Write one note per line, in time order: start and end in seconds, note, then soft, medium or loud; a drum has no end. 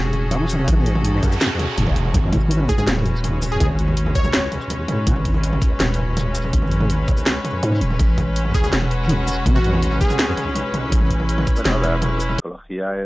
0.00 0.67 E1 medium
0.00 2.14 C#4 medium
0.00 7.99 F#4 medium
0.00 2.14 G#4 loud
0.00 2.14 A4 medium
0.13 closed hi-hat soft
0.13 mid tom medium
0.31 closed hi-hat medium
0.31 mid tom medium
0.49 closed hi-hat soft
0.49 shaker medium
0.59 mid tom medium
0.68 1.22 A1 medium
0.68 kick loud
0.68 closed hi-hat medium
0.68 noise sweep medium
0.77 mid tom medium
0.86 closed hi-hat soft
0.95 mid tom medium
1.05 closed hi-hat medium
1.23 kick loud
1.23 closed hi-hat soft
1.23 mid tom medium
1.23 shaker soft
1.32 shaker soft
1.41 snare loud
1.41 closed hi-hat medium
1.41 mid tom medium
1.59 closed hi-hat soft
1.59 mid tom medium
1.78 1.95 E1 medium
1.78 closed hi-hat medium
1.87 kick medium
1.87 mid tom medium
1.96 2.13 E1 medium
1.96 closed hi-hat soft
2.05 mid tom medium
2.14 2.68 G#1 loud
2.14 12.40 G#3 medium
2.14 kick loud
2.14 closed hi-hat medium
2.14 mid tom medium
2.24 12.40 C#4 medium
2.32 kick medium
2.32 closed hi-hat soft
2.32 mid tom medium
2.51 12.40 B4 medium
2.51 closed hi-hat medium
2.60 mid tom medium
2.69 2.75 G#4 medium
2.69 kick loud
2.69 closed hi-hat soft
2.69 shaker soft
2.78 2.84 G#4 medium
2.78 mid tom medium
2.78 shaker soft
2.87 3.59 D#1 medium
2.87 snare loud
2.87 closed hi-hat medium
2.97 mid tom medium
3.06 closed hi-hat soft
3.24 closed hi-hat medium
3.24 mid tom medium
3.42 closed hi-hat soft
3.42 mid tom medium
3.42 shaker medium
3.52 3.57 G#4 medium
3.60 4.14 G#1 medium
3.60 3.67 G#4 medium
3.60 kick loud
3.60 closed hi-hat medium
3.60 mid tom medium
3.79 closed hi-hat soft
3.88 mid tom medium
3.97 closed hi-hat medium
4.06 mid tom medium
4.15 4.52 C#5 loud
4.15 kick loud
4.15 closed hi-hat soft
4.15 shaker soft
4.24 mid tom medium
4.24 shaker soft
4.33 snare loud
4.33 closed hi-hat medium
4.52 closed hi-hat soft
4.52 mid tom medium
4.70 closed hi-hat medium
4.70 mid tom medium
4.88 closed hi-hat soft
4.88 mid tom medium
5.07 5.61 G#1 loud
5.07 kick loud
5.07 closed hi-hat medium
5.16 mid tom medium
5.25 kick medium
5.25 closed hi-hat soft
5.34 mid tom medium
5.43 closed hi-hat medium
5.53 mid tom medium
5.62 kick loud
5.62 closed hi-hat soft
5.62 shaker soft
5.80 6.52 D#1 medium
5.80 snare loud
5.80 closed hi-hat medium
5.80 mid tom medium
5.94 closed hi-hat soft
5.98 mid tom soft
6.17 closed hi-hat medium
6.17 mid tom medium
6.35 closed hi-hat soft
6.35 shaker medium
6.44 mid tom medium
6.53 7.07 G#1 loud
6.53 kick loud
6.53 closed hi-hat medium
6.62 mid tom medium
6.71 closed hi-hat soft
6.80 mid tom medium
6.90 closed hi-hat medium
7.08 kick loud
7.08 closed hi-hat soft
7.08 mid tom medium
7.08 shaker soft
7.17 shaker soft
7.26 snare loud
7.26 closed hi-hat medium
7.26 mid tom medium
7.45 closed hi-hat soft
7.45 mid tom medium
7.63 7.83 G#2 medium
7.63 closed hi-hat medium
7.72 mid tom soft
7.81 7.98 D#1 medium
7.81 closed hi-hat soft
7.90 mid tom soft
7.99 8.53 A1 medium
7.99 kick loud
7.99 closed hi-hat medium
7.99 mid tom soft
8.18 kick medium
8.18 closed hi-hat soft
8.18 mid tom medium
8.36 10.94 F#4 medium
8.36 closed hi-hat medium
8.45 mid tom soft
8.54 8.60 G#4 medium
8.54 kick loud
8.54 closed hi-hat soft
8.54 shaker soft
8.64 8.70 G#4 medium
8.64 mid tom soft
8.64 shaker soft
8.73 9.45 E1 medium
8.73 snare loud
8.73 closed hi-hat medium
8.82 mid tom medium
8.91 closed hi-hat soft
9.09 closed hi-hat medium
9.09 mid tom soft
9.28 closed hi-hat soft
9.28 mid tom medium
9.28 shaker medium
9.46 10.00 A1 loud
9.46 kick loud
9.46 closed hi-hat medium
9.46 mid tom medium
9.56 9.92 F#4 medium
9.64 closed hi-hat soft
9.73 mid tom medium
9.82 closed hi-hat medium
9.92 mid tom medium
10.01 10.52 G#4 loud
10.01 kick loud
10.01 closed hi-hat soft
10.01 shaker soft
10.10 mid tom medium
10.10 shaker soft
10.19 snare loud
10.19 closed hi-hat medium
10.37 closed hi-hat soft
10.37 mid tom medium
10.56 closed hi-hat medium
10.56 mid tom medium
10.74 closed hi-hat soft
10.74 mid tom medium
10.83 12.40 E4 loud
10.92 11.46 A1 loud
10.92 kick loud
10.92 closed hi-hat medium
11.01 mid tom medium
11.10 kick medium
11.10 closed hi-hat soft
11.20 mid tom medium
11.29 closed hi-hat medium
11.38 mid tom medium
11.47 kick loud
11.47 closed hi-hat soft
11.47 shaker soft
11.56 shaker soft
11.65 12.37 E1 medium
11.65 snare loud
11.65 closed hi-hat medium
11.65 mid tom medium
11.84 closed hi-hat soft
11.84 mid tom medium
12.02 closed hi-hat medium
12.02 mid tom medium
12.20 closed hi-hat soft
12.20 shaker medium
12.29 mid tom medium